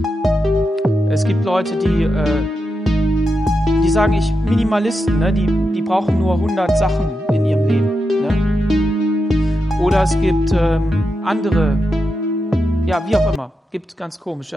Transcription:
Already playing: E4
0.04 G#5
0.25 G#1 D#5
0.45 G4
0.85 G#2
1.25 A#3
1.65 G4
1.86 G#1 G#3
2.26 B1 D#4
2.36 G#1
2.86 G#1 D#4
3.26 G#5
3.47 G#1 G#5
3.67 E4
4.07 G#1
4.47 G#2 G#3
4.57 G#1
4.88 E4
5.08 G#1 G#3
5.48 E4
6.08 D#2 E4
6.49 G#5
6.69 G#1 D#5
6.89 G4
7.29 G#2
7.70 A#3
8.10 G4
8.30 G#1 G#3
8.70 B1 D#4
8.80 G#1
9.30 G#1 D#4
9.71 G#5
9.91 G#1 G#5
10.11 E4
10.51 G#1
10.92 G#2 G#3
11.02 G#1
11.32 E4
11.52 G#1 G#3
11.92 E4
12.53 D#2 E4
12.93 G#5
13.13 G#1 D#5

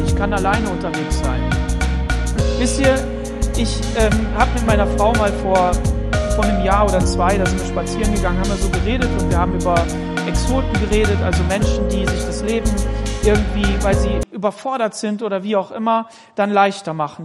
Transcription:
Already playing: F1 C3 F3 A#3 C4 D#4 A#4
0.08 kick, shaker
0.37 shaker
0.53 kick, cross-stick, shaker
0.65 shaker
0.94 cross-stick, shaker
1.11 C2, shaker
1.23 A#1, shaker
1.52 kick, cross-stick, shaker
1.69 A#1, shaker
1.81 C2, cross-stick, shaker
2.10 A#1, cross-stick, shaker
2.26 shaker
2.36 A#1 C#3 G#3 A#3 C#4 G#4 C5, kick, crash, shaker
2.41 C#5
2.67 shaker
2.84 kick, cross-stick, shaker
2.96 shaker
3.25 shaker
3.42 G#1, shaker
3.54 G#1, shaker
3.82 open hi-hat, shaker
3.99 A#1, shaker
4.11 G#1, kick, cross-stick, shaker
4.40 A#1, cross-stick, shaker
4.57 shaker
4.67 A#1 A#3 G#4 C5, kick, shaker
4.72 C#5
4.98 shaker
5.14 kick, cross-stick, shaker
5.27 shaker
5.55 cross-stick, shaker
5.73 G#1, shaker
5.85 G#1, kick, shaker
6.13 D#5, kick, cross-stick, open hi-hat, shaker
6.30 A#1, shaker
6.42 G#1 F5, cross-stick, shaker
6.71 A#1 G#5, shaker
6.88 shaker
6.98 F#1 C#3 F#3 A#3 C#4 F4, kick, shaker
7.03 A#4
7.29 shaker
7.46 kick, cross-stick, shaker
7.58 shaker
7.86 shaker
8.04 F1, shaker
8.16 F1, shaker
8.44 open hi-hat, shaker
8.61 F#1, shaker
8.73 F1, kick, cross-stick, shaker
9.00 F1 A#2 F3 C4 D#4, cross-stick, shaker
9.05 A#4
9.19 shaker
9.31 kick, shaker
9.60 shaker
9.76 kick, cross-stick, shaker
9.89 shaker
10.17 cross-stick, shaker
10.34 A#1, shaker
10.46 F1, shaker
10.75 kick, cross-stick, shaker
10.92 F1, shaker
11.04 F2, cross-stick, shaker
11.33 D#2, cross-stick, shaker
11.50 shaker
11.59 A#1 G#3 A#3 C#4 G#4 C5, kick, shaker
11.64 C#5
11.91 shaker
12.07 kick, cross-stick, shaker
12.19 shaker
12.48 shaker
12.65 G#1, shaker
12.77 G#1, shaker
13.06 open hi-hat, shaker
13.23 A#1, shaker
13.35 G#1, kick, cross-stick, shaker
13.64 A#1, cross-stick, shaker
13.81 shaker
13.90 A#1 A#3 G#4 C5, kick, shaker
13.95 C#5

